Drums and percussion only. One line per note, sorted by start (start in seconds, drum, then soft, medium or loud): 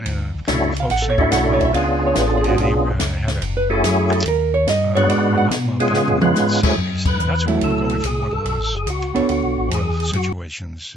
0.06 ride medium
0.48 snare medium
0.48 hi-hat pedal medium
0.48 ride medium
0.76 ride medium
0.90 snare soft
0.90 ride medium
1.18 kick medium
1.31 snare medium
1.31 hi-hat pedal medium
1.31 ride medium
1.60 kick medium
1.60 ride soft
1.74 ride medium
2.15 snare medium
2.15 hi-hat pedal medium
2.15 ride medium
2.44 ride medium
2.58 ride medium
2.99 snare medium
2.99 hi-hat pedal medium
2.99 ride medium
3.28 snare medium
3.28 ride medium
3.42 ride medium
3.84 snare medium
3.84 hi-hat pedal medium
3.84 ride medium
4.12 ride medium
4.26 ride medium
4.67 snare medium
4.67 hi-hat pedal medium
4.67 ride medium
4.96 ride medium
5.10 ride medium
5.51 snare medium
5.51 hi-hat pedal medium
5.51 ride medium
5.80 ride medium
5.94 snare medium
6.08 floor tom medium
6.21 mid tom loud
6.35 snare soft
6.35 hi-hat pedal medium
6.63 kick medium
6.63 crash medium
7.05 kick medium
7.05 crash medium
7.19 hi-hat pedal medium
7.48 ride soft
7.61 ride medium
7.89 ride soft
8.04 hi-hat pedal medium
8.04 ride medium
8.45 ride medium
8.87 hi-hat pedal soft
8.87 ride medium
9.16 ride soft
9.29 ride medium
9.71 hi-hat pedal soft
9.71 ride medium
10.00 ride soft
10.13 ride medium